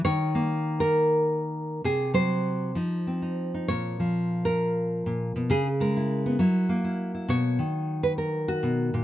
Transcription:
nylon-string guitar
Already playing: F#4
0.05 D#3 C#5
0.35 A#3
0.80 A#4
1.84 C3 G#4
2.14 F#3 C5
2.75 F3 D#4
3.07 C4
3.22 D#4
3.54 D#4
3.68 A#2 C#5
4.00 F3
4.45 A#4
5.06 A#2
5.36 B2
5.50 C#3 G#4
5.80 G#3 A#4
5.97 E4
6.26 B3
6.39 F#3 E4
6.69 A#3
6.84 E4
7.14 E4
7.28 B2 C#5
7.59 D#3
8.03 B4
8.18 A#4
8.48 F#4
8.63 B2
8.94 A#2

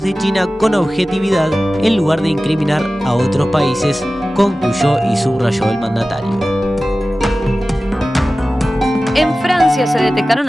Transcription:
nylon-string guitar
Already playing: D3 G4 D5
0.15 G3 A3 A4
0.61 D3 A#4
1.08 F#3 A3
1.32 C5
1.52 G2 D5
1.74 G3
1.96 G4
2.18 G3
2.37 A#3 D#5
2.58 G3
2.79 A#3 D5
3.00 G3 A#4
3.19 G2 C5
3.39 F#3
3.60 F#4 C5
3.81 F#3 D#5
4.01 C4 D5
4.22 F#3
4.43 C4
4.61 F#3 D#5
4.80 A#2 F5
5.01 G3
5.21 G4
5.42 G3
5.61 A#3 G5
5.81 G3
6.01 A#4 D#5
6.22 G3
6.41 G2 D5
6.62 G3
6.81 G4 C5
7.01 G3
7.20 A#3 A#4
7.42 G3
7.61 A#3
7.81 G3
8.01 C3 D#5
8.22 A3
8.42 A4
8.62 A3
8.81 C4 G5
9.01 A3
9.21 C5 F5
9.40 A3
9.60 D3 F#5
9.79 A3
9.98 C4 F#4
10.19 A3

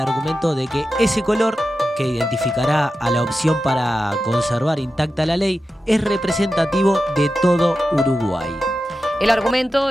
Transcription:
pipa
0.07 A4
0.23 A4
0.28 G4
0.71 A4
0.91 C3 C5
1.35 C5
1.58 D5
1.79 D5
2.20 E5
2.41 E5
2.64 D5
3.06 C5
3.27 A4
3.47 C5
3.68 A4
4.12 C5
4.33 D5
6.06 C5
6.29 E5
6.52 D5
6.72 C5
6.95 D5
7.16 C5
7.36 C5
7.59 D5
7.76 D3 D5
7.98 E5
8.20 A4
8.40 C5
8.61 C5
9.03 D5
9.26 D5
9.41 C3
9.46 C5

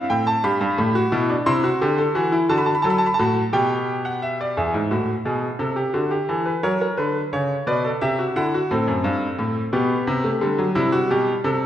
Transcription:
grand piano
Already playing: C4 E4
0.10 A2 G5
0.27 A5
0.44 G2 G4 B5
0.61 G2
0.78 A2
0.95 F#4
1.12 B2 E4
1.30 D4
1.46 C3 E4 C6
1.64 F#4
1.81 D3 G4
1.98 A4
2.15 E3 F#4
2.32 E4
2.49 D3 F#4 A5
2.58 B5
2.66 A5
2.75 B5
2.82 F#3 A4 A5
2.90 B5
2.98 A5
3.06 B5
3.14 A5
3.19 A2 F#4
3.53 B2 G4 G5
4.05 F#5
4.22 E5
4.41 D5
4.57 E2 G#4 E5
4.74 G#2
4.91 A2 F#4
5.25 B2 G#4
5.59 C3 A4
5.76 G4
5.94 D3 F#4
6.11 G4
6.29 E3 A4
6.46 B4
6.63 F#3 A#4 C#5
6.81 A#4
6.97 D3 B4
7.33 C#3 C#5
7.67 B2 B4 D5
7.85 A4
8.01 C3 G4 E5
8.19 F#4
8.36 D3 E4 F#5
8.54 F#4
8.71 A2 C4 A4
8.88 F#2
9.04 G2
9.39 A2
9.73 B2 B3 G4
10.07 C3
10.24 A3
10.41 D3 G3
10.58 F#3
10.75 C3 G3 E4
10.92 F#4
11.10 B2 G4
11.44 C3 A4

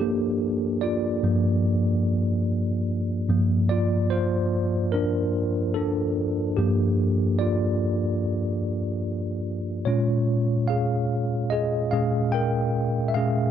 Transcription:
tine electric piano
Already playing: D4 A4 A#4
0.00 A#3 G4
0.81 F4 D5
1.23 G2 F3 A#3
3.29 G2 F3 A#3
3.69 F4 D5
4.10 F4 C5
4.92 D4 A#4
5.74 D4 A4
6.57 G2 F3 A#3 G4
7.39 F4 D5
9.85 A#2 G#3 C#4 F4 C#5
10.68 G#4 F5
11.50 G#4 D#5
11.91 A#2 G#3 C#4 G#4 F5
12.32 A#4 G5
13.08 E5
13.14 A#2 G#3 C#4 G#4 F5

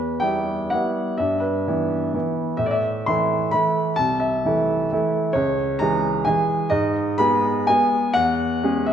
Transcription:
grand piano
Already playing: E2 B4
0.20 G3 B3 E4 G5
0.70 G3 B3 E4 F#5
1.18 G2 E5
1.40 B4
1.67 E3 B3 E4
2.14 E3 B3 E4
2.57 A2 E5
2.66 D5
2.71 E5
3.06 E3 A3 E4 C6
3.51 E3 A3 E4 B5
3.96 C2 A5
4.20 E5
4.45 E3 A3 E4
4.92 E3 A3 E4
5.33 C#2 C#5
5.79 E3 G#3 G#4 A#5
6.25 E3 G#3 G#4 G#5
6.70 G#2 D#5
7.18 G#3 B3 G#4 B5
7.67 G#3 B3 G#4 G#5
8.13 E2 F#5
8.63 G#3 C#4 G#4
8.86 E5

